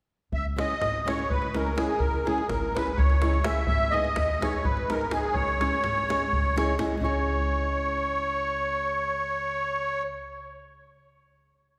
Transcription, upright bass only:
0.32 0.62 C#2 medium
0.81 1.11 G#1 medium
1.31 1.72 C#2 medium
2.00 2.29 C#2 medium
2.49 2.79 G#1 medium
2.99 3.40 C#2 medium
3.68 3.98 G#1 medium
4.17 4.46 D#2 medium
4.67 5.08 G#1 medium
5.35 5.65 C#2 medium
5.84 6.14 G#1 medium
6.33 6.74 C#2 medium
7.01 10.02 C#2 medium

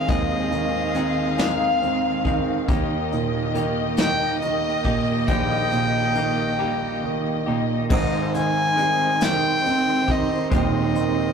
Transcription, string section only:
0.00 7.87 D#3 medium
0.00 2.65 C4 medium
0.00 2.65 G#4 medium
0.11 2.67 F5 medium
2.68 7.87 A#3 medium
2.68 7.87 G4 medium
2.68 7.86 D#5 medium
7.91 11.33 D#3 medium
7.91 11.33 C4 medium
7.91 11.33 D#4 medium
7.91 11.33 C5 medium

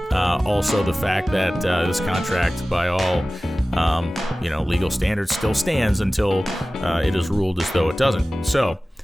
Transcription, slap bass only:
0.11 0.44 B1 loud
0.54 0.65 C#2 medium
0.83 1.05 D#2 medium
1.27 1.38 F#2 loud
1.55 1.66 B2 loud
2.43 2.75 B1 loud
3.00 muted slap bass stroke medium
3.15 3.26 C#2 medium
3.44 3.55 D#2 medium
3.58 3.80 B1 medium
4.31 4.41 B2 loud
4.59 4.70 A#1 medium
4.74 5.06 B1 loud
5.31 muted slap bass stroke soft
5.45 5.56 C#2 medium
5.74 5.85 D#2 loud
5.89 6.11 B1 loud
6.61 6.72 B2 loud
6.89 7.00 D#2 medium
7.04 7.37 E2 loud
7.62 muted slap bass stroke medium
7.75 7.87 F#2 medium
8.04 8.15 G#2 loud
8.19 8.41 E2 loud

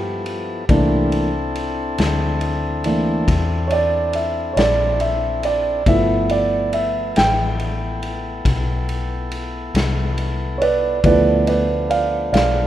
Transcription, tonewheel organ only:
0.00 0.65 F3 medium
0.00 0.65 B3 medium
0.00 0.65 E4 medium
0.00 0.66 A4 medium
0.70 5.83 C4 medium
0.70 5.84 D4 medium
0.70 5.83 E4 medium
0.70 5.83 A4 medium
5.87 11.01 B3 medium
5.87 11.00 E4 medium
5.87 11.01 A4 medium
11.03 12.67 F3 medium
11.03 12.67 A3 medium
11.03 12.67 B3 medium
11.03 12.67 D4 medium

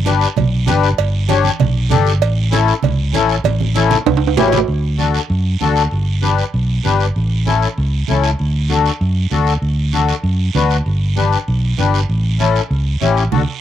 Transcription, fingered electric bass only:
0.00 0.25 G1 medium
0.37 0.70 B1 medium
0.68 0.93 G1 medium
0.98 1.48 G1 medium
1.60 1.93 B1 loud
1.91 2.22 G1 loud
2.22 2.71 A1 medium
2.83 3.14 C#2 loud
3.14 3.39 A1 loud
3.44 3.94 A1 medium
4.06 4.37 C#2 medium
4.37 4.62 A1 loud
4.68 5.18 D2 medium
5.30 5.55 F#2 medium
5.61 5.86 D2 medium
5.92 6.42 G1 medium
6.54 6.79 B1 medium
6.84 7.09 G1 medium
7.16 7.65 A1 medium
7.78 8.02 C#2 loud
8.09 8.33 C#2 medium
8.40 8.89 D2 medium
9.01 9.26 F#2 medium
9.31 9.56 D2 medium
9.62 10.11 D2 medium
10.23 10.48 F#2 medium
10.55 10.80 D2 medium
10.86 11.35 G1 medium
11.48 11.73 B1 loud
11.79 12.03 G1 medium
12.09 12.59 A1 medium
12.71 12.95 C#2 loud
13.02 13.26 A1 medium
13.33 13.44 D2 medium

